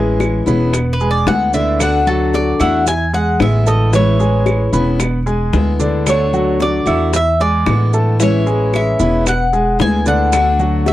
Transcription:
Already playing: A1 E3 G#3 C#4 E4 G#4 G#5
0.20 high bongo, claves, maracas
0.46 E1 G#3 B3 C#4 E4 B4 B5, high bongo, maracas
0.73 muted steel-string acoustic guitar stroke, high bongo, claves, maracas
0.93 B4
1.00 G#3 G#4 G#5, maracas
1.11 D5
1.26 D2 D3 G#3 B3 E4 F#5, high bongo, low bongo, maracas
1.53 D3 D4 D5 E5, high bongo, maracas
1.79 D3 A3 D4 F#4 F#5, high bongo, claves, maracas
2.07 F#3 F#4 A4 F#5, high bongo, maracas
2.34 D5, high bongo, maracas
2.59 E2 A3 D4 E4 F#4 E5 F#5 E6, claves, maracas
2.86 G#5, muted steel-string acoustic guitar stroke, high bongo, maracas
3.13 G#3 G#4 F#5 G#5, high bongo, maracas
3.40 A1 D3 G#3 B3 E4 E5, high bongo, low bongo, claves, maracas
3.66 A3 A4 D#5 A5, high bongo, maracas
3.93 E3 G#3 C#4 E4 C#5 E5, high bongo, maracas
4.19 G#3 G#4 G#5, high bongo, maracas
4.46 high bongo, claves, maracas
4.73 E1 G#3 B3 C#4 E4 B4 B5, high bongo, maracas
5.00 muted steel-string acoustic guitar stroke, high bongo, claves, maracas
5.26 G#3 G#4 G#5, maracas
5.53 D2 D3 G#3 B3 E4, high bongo, low bongo, maracas
5.79 D3 D4 D5, high bongo, maracas
6.06 D3 A3 D4 F#4 C#5, high bongo, claves, maracas
6.33 F#3 F#4 F#5, high bongo, maracas
6.60 D5, high bongo, maracas
6.86 E2 A3 D4 E4 F#4 E5 E6, claves, maracas
7.13 E5, muted steel-string acoustic guitar stroke, high bongo, maracas
7.40 G#3 G#4 D5 G#5, high bongo, maracas
7.66 A1 D3 G#3 B3 E4, high bongo, low bongo, claves, maracas
7.93 A3 A4 A5, high bongo, maracas
8.20 E3 G#3 C#4 E4 C#5 E5, high bongo, maracas
8.46 G#3 G#4 G#5, high bongo, maracas
8.73 E5, high bongo, claves, maracas
8.99 E1 G#3 B3 C#4 E4 B4 B5, high bongo, maracas
9.26 F#5, muted steel-string acoustic guitar stroke, high bongo, claves, maracas
9.53 G#3 G#4 G#5, maracas
9.79 D2 D3 G#3 B3 E4 G#5, high bongo, low bongo, maracas
10.06 D3 D4 D5 F#5, high bongo, maracas
10.32 D3 A3 D4 F#4, high bongo, claves, maracas
10.59 F#3 F#4 F#5, high bongo, maracas
10.86 E5, high bongo, maracas

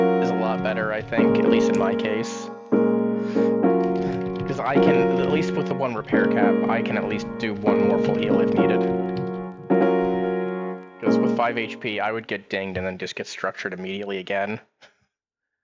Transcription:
Already playing: F#3 C#4 F4 A#4
1.17 A#2 G#3 C#4 A#4
1.46 A#2 G#3 C#4 A#4
2.72 A#2 G#3 C#4 A#4
3.35 A#2 G#3 C#4 A#4
3.63 F#3 C#4 F4 A#4
4.75 F#3 C#4 F4 A#4
4.86 F#3 C#4 F4 A#4
6.12 A#2 G#3 C#4 A#4
6.41 A#2 G#3 C#4 A#4
7.66 A#2 G#3 C#4 A#4
8.29 A#2 G#3 C#4 A#4
8.57 F#3 C#4 F4 A#4
9.70 F#3 C#4 F4 A#4
9.80 F#3 C#4 F4 A#4
11.06 A#2 G#3 C#4 A#4

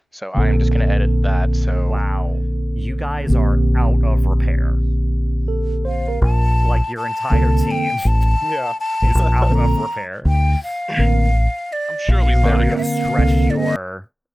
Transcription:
0.34 A#1 D3 A#3 C4
0.40 A4
3.27 A#1 D3 A#3 C4
3.32 G4
5.48 A4
5.85 C5 F5
6.08 A#4
6.22 A#1 A5
6.97 A5
7.30 C2 D3 A#3 C4 A4
7.71 G5
8.05 A1 A5
8.80 A5
9.02 A1
9.15 A#1
9.49 D3 A#3 C4 A4
9.54 A#5
10.25 D2 G5
10.63 F5
10.97 A1 D3 A#3 C4 A#4
11.73 D5
12.08 A#1 F5
12.43 D3 A#3 C4 A#4
12.77 E5
12.83 F5
13.16 C2 D3 A#3 C4 A4
13.50 D5
13.56 D#5

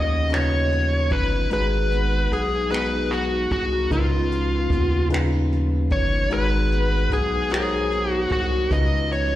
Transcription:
Already playing: D#2 C#3 F3 B3 C#4 D#4 F4 B4 D#5
0.30 C#3 C#4 D#4 F4 B4, closed hi-hat
0.34 C#5, finger snap
0.71 F3, closed hi-hat
1.10 G1 D#4 B4, kick, closed hi-hat
1.50 G#1 G#3 D#4 F#4 G#4 B4, closed hi-hat
1.92 B3, closed hi-hat
2.31 B1 F#4 G#4, closed hi-hat
2.69 G#3 B3 D#4 F#4 G#4 B4, closed hi-hat
2.74 finger snap
2.93 A#4
3.11 B3 F#4, closed hi-hat
3.51 C2 F#4 G#4, kick, closed hi-hat
3.72 A#4
3.90 C#2 C#3 C#4 D#4 F4 A#4, kick, closed hi-hat
3.99 B4
4.31 F3, closed hi-hat
4.70 D#2 B3, kick, closed hi-hat
5.09 C#3 C#4 D#4 F4 B4, closed hi-hat
5.14 finger snap
5.32 D#4
5.52 F3, closed hi-hat
5.90 G1 D#4 C#5, kick, closed hi-hat
6.30 G#1 G#3 D#4 F#4 G#4 B4, closed hi-hat
6.72 B3, closed hi-hat
7.10 B1 F#4 G#4, kick, closed hi-hat
7.50 G#3 D#4 F#4 G#4 A#4 C5, closed hi-hat
7.54 finger snap
7.59 C#5
7.92 B3, closed hi-hat
8.12 F#4
8.29 C2 F#4 G#4, kick, closed hi-hat
8.51 A#4
8.70 C#2 C#3 C#4 D#4 F4 B4 D#5, kick, closed hi-hat
9.11 F3 C#5, closed hi-hat

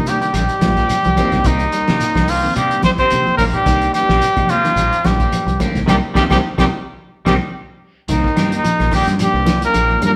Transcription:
Already playing: C3 D#3 A#3 D4 D#4
0.06 G2 D#3 G4, muted clean electric guitar stroke, closed hi-hat, low conga, shekere
0.10 G3
0.22 D#3, closed hi-hat, shekere
0.33 A#1 G2 D#3 G3 C4 G4, muted clean electric guitar stroke, snare, closed hi-hat, high conga, claves, shekere
0.38 G3
0.49 closed hi-hat, shekere
0.61 A#1 D#3 G3 A#3 F4, kick, snare, closed hi-hat, high conga, shekere
0.77 A#3 C4 G4, kick, snare, closed hi-hat, shekere
0.89 muted fingered electric bass stroke, closed hi-hat, high conga, claves, shekere
1.04 C2 F3, closed hi-hat, high conga, shekere
1.17 D#3 G3 A#3 C4 G4, muted clean electric guitar stroke, kick, closed hi-hat, high conga, low conga, claves, shekere
1.32 C2, kick, snare, closed hi-hat, shekere
1.44 C2 D#2 D#3 A#3 C4 D#4 G4, muted clean electric guitar stroke, kick, closed hi-hat, high conga, low conga, shekere
1.48 D#3
1.59 closed hi-hat, shekere
1.72 G3, closed hi-hat, claves, shekere
1.88 C3 D#3 A#3 G4 D5, muted clean electric guitar stroke, snare, closed hi-hat, shekere
2.00 snare, closed hi-hat, high conga, shekere
2.15 C2 F3, kick, snare, high conga, claves, shekere
2.28 F2 D#3 F3 A#3 C4 F4 G4, open hi-hat, low conga, shekere
2.42 D#3 A#3 C4, shekere
2.56 G2 C3 D#3 G3 A#3 C4 G4, closed hi-hat, high conga, claves, shekere
2.71 closed hi-hat, shekere
2.83 C3 G3 C4 C5, kick, snare, closed hi-hat, high conga, low conga, shekere
2.98 C3 A#3 C4 G4 C5, kick, snare, closed hi-hat, shekere
3.10 C3 D#3 A#3 D4, closed hi-hat, high conga, claves, shekere
3.26 F3, muted fingered electric bass stroke, shekere
3.37 A#1 A#2 D#3 A#3 C4 G4 A#4, kick, snare, open hi-hat, high conga, low conga, claves, shekere
3.53 G2 G3 G4, kick, closed hi-hat, shekere
3.65 C2 D#3 A#3 C4 D#4 G4, kick, closed hi-hat, high conga, shekere
3.81 closed hi-hat, shekere
3.94 G2 G3 G4, muted clean electric guitar stroke, snare, closed hi-hat, claves, shekere
4.09 A#1 A#3 C4 G4, snare, shekere
4.21 closed hi-hat, high conga, shekere
4.36 C3 D#3 F3 A#3 D#4, kick, closed hi-hat, high conga, claves, shekere
4.49 F2 D#3 F3 A#3 C4 F4 G4, closed hi-hat, low conga, shekere
4.64 D#3, snare, closed hi-hat, shekere
4.76 A#1 D#3 G3 A#3 C4 G4, closed hi-hat, high conga, claves, shekere
4.92 muted fingered electric bass stroke, closed hi-hat, shekere
5.03 A#1 G2 D#3 G3 A#3 D4 G4, kick, snare, closed hi-hat, high conga, shekere
5.20 A#3 C4 G4, kick, closed hi-hat, shekere
5.32 closed hi-hat, high conga, claves, shekere
5.46 C2 F3, closed hi-hat, shekere
5.59 D#3 G3 A#3 C4 D4 G4, kick, snare, closed hi-hat, high conga, low conga, claves, shekere
5.75 C2, kick, snare, closed hi-hat, shekere
5.86 C2 G2 A#2 C3 D#3 G3 A#3 C4 D#4 G4, kick, snare, high conga, claves, shekere
6.14 C2 G2 A#2 C3 D#3 G3 A#3 C4 D#4 G4, kick, snare, high conga, claves, shekere
6.30 C2 G2 A#2 C3 D#3 G3 A#3 C4 D#4 G4, kick, snare, high conga, claves, shekere
6.58 C2 G2 A#2 C3 D#3 G3 A#3 C4 D#4 G4, kick, snare, high conga, claves, shekere
7.25 C2 G2 A#2 C3 D#3 G3 A#3 C4 D#4 G4, kick, snare, high conga, claves, shekere
8.08 C2 D#2 D#3 A#3 C4 D4 D#4, muted clean electric guitar stroke, kick, closed hi-hat, shekere
8.24 kick, shekere
8.36 G2 D#3 G3 A#3 C4 D4 G4, snare, closed hi-hat, claves, shekere
8.52 D#2 D#3 D#4, closed hi-hat, shekere
8.64 F3, muted fingered electric bass stroke, closed hi-hat, shekere
8.79 A#1, snare, high conga, claves, shekere
8.91 G2 D#3 G3 A#3 C4 D4 G4, kick, open hi-hat, low conga, shekere
9.07 G2, snare, closed hi-hat, shekere
9.19 G2 D#3 F3 G3 A#3 D4 G4, closed hi-hat, high conga, claves, shekere
9.34 C2 C4 G4, shekere
9.46 D#3, snare, closed hi-hat, high conga, shekere
9.62 A#2 A#3 A#4, snare, closed hi-hat, shekere
9.74 A#1 D3 D#3 A#3 C4 G4, closed hi-hat, high conga, claves, shekere
9.90 high conga, shekere
10.01 G2 A#2 D#3, closed hi-hat, high conga, low conga, claves, shekere
10.06 A#3 A#4

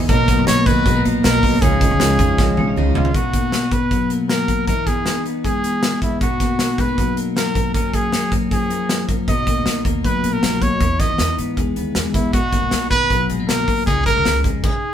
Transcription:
Already playing: G#3 B3
0.00 D#4
0.08 B1 B2 F#3 A#3 B3 D#4 A#4 A#5, kick, closed hi-hat
0.28 F#3 A#3 D#4, kick, snare, closed hi-hat
0.39 B1
0.47 B1 B2 F#3 A#3 D#4 C#5, snare, closed hi-hat
0.66 D#2 F#3 A#3 D#4 B4, kick, closed hi-hat
0.85 B1 B2 F#3 G#3 A#3 D#4, kick, closed hi-hat
0.95 A#3
1.04 A#1 F#3 A#3 D#4, closed hi-hat
1.23 B1 B2 F#3 A#3 D#4 A#4, snare, closed hi-hat
1.42 B1 F#3 A#3 D#4, kick, open hi-hat
1.61 C#2 C#3 F3 G#3 C#4 D#4 F4 G#4, kick, closed hi-hat
1.80 F3 G#3 D#4, kick, closed hi-hat
1.91 C#2
1.99 C#2 C#3 F3 G#3 D#4, snare, closed hi-hat
2.18 F2 F3 G#3 D#4, kick, closed hi-hat
2.38 C#2 C#3 F3 G#3 D#4, kick, snare
2.57 B1 F3 G#3 C#4 D#4, high tom
2.67 D#4
2.76 C#2 C#3 F3 G#3 D#4
2.94 C#2 F3 G#3 D#4 F4, floor tom
3.05 floor tom
3.14 B2 D#4 F#4, kick, closed hi-hat
3.33 A#3, kick, closed hi-hat
3.52 C#4, snare, closed hi-hat
3.63 D#4
3.72 B4, kick, closed hi-hat
3.91 F#3, kick, closed hi-hat
4.10 A#3, closed hi-hat
4.29 F#3 A#4, snare, closed hi-hat
4.48 A#3, kick, closed hi-hat
4.67 E3 D#4 A#4, kick, closed hi-hat
4.87 B3 G#4, kick, closed hi-hat
5.06 D#4, snare, closed hi-hat
5.26 B3, closed hi-hat
5.45 G#3 G#4, kick, closed hi-hat
5.64 B3, closed hi-hat
5.83 G#3, snare, closed hi-hat
6.02 B3 E4, kick, closed hi-hat
6.21 B2 D#4 F#4, kick, closed hi-hat
6.40 A#3, kick, snare, closed hi-hat
6.59 D#4, snare, closed hi-hat
6.78 G#3 B4, kick, closed hi-hat
6.88 A#3
6.97 F#3, kick, closed hi-hat
7.17 A#3, closed hi-hat
7.36 F#3 A#4, snare, closed hi-hat
7.55 A#3, kick, closed hi-hat
7.74 F#2 C#4 A#4, kick, closed hi-hat
7.93 A#3 G#4, kick, closed hi-hat
8.12 C#4, snare, closed hi-hat
8.32 A#3, kick, closed hi-hat
8.51 F3 G#4, kick, closed hi-hat
8.70 A#3, closed hi-hat
8.89 F3, snare, closed hi-hat
9.09 A#3, kick, closed hi-hat
9.28 B1 B2 D#4 D#5, kick, closed hi-hat
9.47 A#3, kick, closed hi-hat
9.57 B1
9.66 B1 D#4, snare, closed hi-hat
9.85 D#2 A#3, kick, closed hi-hat
10.04 B1 F#3 B4, kick, closed hi-hat
10.24 A#1 A#3, closed hi-hat
10.33 A#4
10.43 B1 F#3, snare, closed hi-hat
10.62 B1 A#3 C#5, kick, closed hi-hat
10.80 E2 E3 D#4, kick, closed hi-hat
11.00 B3 D#5, kick, snare, closed hi-hat
11.10 E2
11.18 E2 D#4, snare, closed hi-hat
11.38 G#2 B3, closed hi-hat
11.57 E2 G#3, kick, closed hi-hat
11.76 D#2 B3, closed hi-hat
11.95 E2 G#3, snare, closed hi-hat
12.14 E2 B3 E4, kick, closed hi-hat
12.33 B1 B2 D#4 F#4, kick, closed hi-hat
12.53 A#3, kick, closed hi-hat
12.63 B1
12.71 B1 D#4, snare, closed hi-hat
12.91 D#2 B4, kick, closed hi-hat
13.10 B1 F#3, kick, closed hi-hat
13.30 A#1 G#3, closed hi-hat
13.40 A#3
13.48 B1 F#3 A#4, snare, closed hi-hat
13.68 B1 A#3, kick, open hi-hat
13.86 C#2 C#3 D#4 G#4, kick, closed hi-hat
14.06 G#3 A#4, kick, closed hi-hat
14.17 C#2
14.25 C#2 D#4, snare, closed hi-hat
14.44 F2 G#3, kick, closed hi-hat
14.64 G#4, kick, crash

